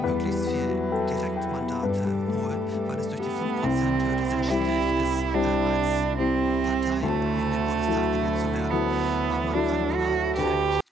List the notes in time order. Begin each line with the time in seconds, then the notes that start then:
Already playing: B4
0.03 E2 E3 G3 E4 B4
0.25 G3
0.47 F#3 B3
0.68 F#4
0.92 A4 G5
1.14 B4
1.36 G5
1.60 B3
1.82 G2 G3 G4 A4 B4
2.04 G3
2.27 A3
2.51 G4
2.74 G3 A3
2.97 A4
3.20 B3 G4
3.42 A3
3.63 C2 G3 C4 E4 G4
4.50 G3 C4 E4
5.34 G3 C4 D4 E4
6.18 G3 C4 E4
7.03 D2 F#3 A3 E4 A4
7.88 F#3 E4 A4
8.71 F#3 B3 E4 A4
9.54 F#3 D4 E4 A4
9.95 F#4
10.36 D2 A3 D4 G4 B4